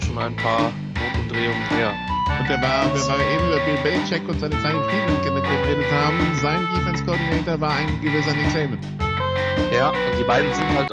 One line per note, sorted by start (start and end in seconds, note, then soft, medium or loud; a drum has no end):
0.02 0.57 A1 medium
0.02 kick loud
0.02 snare soft
0.02 ride medium
0.21 muted overdriven electric guitar stroke soft
0.38 0.51 A3 medium
0.38 0.51 C#4 medium
0.38 0.52 G4 medium
0.38 0.52 B4 medium
0.38 snare soft
0.38 ride medium
0.58 0.93 G1 medium
0.58 muted overdriven electric guitar stroke soft
0.58 snare loud
0.58 ride medium
0.95 1.08 A3 medium
0.95 1.09 C#4 medium
0.95 1.09 G4 medium
0.95 1.09 B4 medium
0.95 muted fingered electric bass stroke soft
0.95 kick medium
0.95 snare soft
0.95 ride medium
1.14 1.69 A1 medium
1.14 muted overdriven electric guitar stroke soft
1.14 kick loud
1.14 snare soft
1.14 ride medium
1.34 1.56 A3 medium
1.34 1.56 C#4 medium
1.34 1.56 G4 medium
1.34 1.55 B4 medium
1.52 snare soft
1.52 ride medium
1.61 1.77 A3 medium
1.61 1.77 C#4 medium
1.61 1.76 G4 medium
1.61 1.76 B4 medium
1.70 2.25 B1 medium
1.70 1.80 D5 medium
1.70 1.80 F#5 medium
1.70 2.12 A5 medium
1.70 snare loud
1.70 ride medium
1.90 muted overdriven electric guitar stroke soft
2.07 2.27 B5 medium
2.07 kick medium
2.07 snare soft
2.07 ride medium
2.26 2.81 C#2 medium
2.26 2.36 D5 medium
2.26 2.38 F#5 medium
2.26 2.50 A5 medium
2.26 kick loud
2.26 snare soft
2.26 ride medium
2.46 2.69 F#5 medium
2.46 muted overdriven electric guitar stroke soft
2.62 2.76 A3 medium
2.62 2.76 C#4 medium
2.62 2.76 G4 medium
2.62 2.76 B4 medium
2.62 snare soft
2.62 ride medium
2.67 2.88 E5 medium
2.82 3.38 D2 medium
2.82 muted overdriven electric guitar stroke soft
2.82 snare loud
2.82 ride medium
2.86 3.94 C#5 loud
3.19 3.32 A3 medium
3.19 3.32 C#4 medium
3.19 3.32 G4 medium
3.19 3.33 B4 medium
3.19 kick medium
3.19 snare soft
3.19 ride medium
3.39 3.94 E2 medium
3.39 muted overdriven electric guitar stroke soft
3.39 kick loud
3.39 snare soft
3.39 ride medium
3.57 3.79 A3 medium
3.57 3.79 C#4 medium
3.57 3.79 G4 medium
3.57 3.79 B4 medium
3.76 snare soft
3.76 ride medium
3.86 4.01 A3 medium
3.86 4.01 C#4 medium
3.86 4.01 G4 medium
3.86 4.01 B4 medium
3.95 4.50 G2 medium
3.95 snare loud
3.95 ride medium
4.14 muted overdriven electric guitar stroke soft
4.33 kick medium
4.33 snare soft
4.33 ride medium
4.52 5.06 A2 medium
4.52 4.71 A4 medium
4.52 kick medium
4.52 snare soft
4.52 closed hi-hat medium
4.70 5.45 C#5 medium
4.70 muted overdriven electric guitar stroke soft
4.89 5.01 A3 medium
4.89 5.01 C#4 medium
4.89 5.02 G4 medium
4.89 5.02 B4 medium
4.89 snare soft
4.89 closed hi-hat medium
5.08 5.62 F#2 medium
5.08 muted overdriven electric guitar stroke soft
5.08 kick medium
5.08 snare loud
5.08 closed hi-hat medium
5.44 5.57 A3 medium
5.44 5.57 C#4 medium
5.44 5.54 F#4 medium
5.44 5.58 G4 medium
5.44 5.55 G#4 medium
5.44 5.57 B4 medium
5.44 6.04 B4 medium
5.44 snare soft
5.44 closed hi-hat medium
5.63 6.18 E2 medium
5.63 muted overdriven electric guitar stroke soft
5.63 kick medium
5.63 snare soft
5.63 closed hi-hat medium
5.81 6.04 A3 medium
5.81 6.04 C#4 medium
5.81 6.04 G4 medium
5.81 6.04 B4 medium
6.01 7.11 A4 medium
6.01 snare soft
6.01 closed hi-hat medium
6.10 6.26 A3 medium
6.10 6.26 C#4 medium
6.10 6.26 G4 medium
6.10 6.26 B4 medium
6.19 6.55 D2 medium
6.19 kick medium
6.19 snare loud
6.19 closed hi-hat medium
6.38 muted overdriven electric guitar stroke soft
6.57 muted fingered electric bass stroke soft
6.57 snare soft
6.57 closed hi-hat medium
6.74 7.30 C#2 medium
6.74 kick medium
6.74 snare soft
6.74 closed hi-hat medium
6.94 muted overdriven electric guitar stroke soft
7.13 7.25 A3 medium
7.13 7.26 C#4 medium
7.13 7.26 G4 medium
7.13 7.26 B4 medium
7.13 snare soft
7.13 closed hi-hat medium
7.31 7.87 B1 medium
7.31 muted overdriven electric guitar stroke soft
7.31 kick medium
7.31 snare loud
7.31 closed hi-hat medium
7.69 7.82 A3 medium
7.69 7.83 C#4 medium
7.69 7.83 G4 medium
7.69 7.83 B4 medium
7.69 snare soft
7.69 closed hi-hat medium
7.88 8.43 A1 medium
7.88 muted overdriven electric guitar stroke soft
7.88 kick medium
7.88 snare soft
7.88 closed hi-hat medium
8.07 8.29 A3 medium
8.07 8.29 C#4 medium
8.07 8.29 G4 medium
8.07 8.29 B4 medium
8.25 snare soft
8.25 closed hi-hat medium
8.34 8.50 A3 medium
8.34 8.50 C#4 medium
8.34 8.50 G4 medium
8.34 8.50 B4 medium
8.44 8.99 G1 medium
8.44 kick medium
8.44 snare loud
8.44 closed hi-hat medium
8.61 muted overdriven electric guitar stroke soft
8.82 snare soft
8.82 closed hi-hat medium
9.00 9.55 F#1 medium
9.00 9.20 A4 medium
9.00 kick medium
9.00 closed hi-hat medium
9.17 9.97 C5 medium
9.17 muted overdriven electric guitar stroke medium
9.36 9.49 D3 medium
9.36 9.49 F#3 medium
9.36 9.49 C4 medium
9.36 9.50 E4 medium
9.36 snare soft
9.36 closed hi-hat medium
9.57 10.11 B1 medium
9.57 muted overdriven electric guitar stroke soft
9.57 kick medium
9.57 snare loud
9.57 closed hi-hat medium
9.94 10.06 D3 medium
9.94 10.07 F#3 medium
9.94 10.07 C4 medium
9.94 10.07 E4 medium
9.94 10.54 B4 medium
9.94 snare soft
9.94 closed hi-hat medium
10.12 10.67 C2 medium
10.12 muted overdriven electric guitar stroke soft
10.12 kick medium
10.12 closed hi-hat medium
10.30 10.53 D3 medium
10.30 10.53 F#3 medium
10.30 10.53 C4 medium
10.30 10.53 E4 medium
10.51 10.88 F#4 medium
10.51 snare soft
10.51 closed hi-hat medium
10.59 10.75 D3 medium
10.59 10.75 F#3 medium
10.59 10.75 C4 medium
10.59 10.74 E4 medium
10.69 10.88 D2 medium
10.69 kick medium
10.69 snare loud
10.69 closed hi-hat medium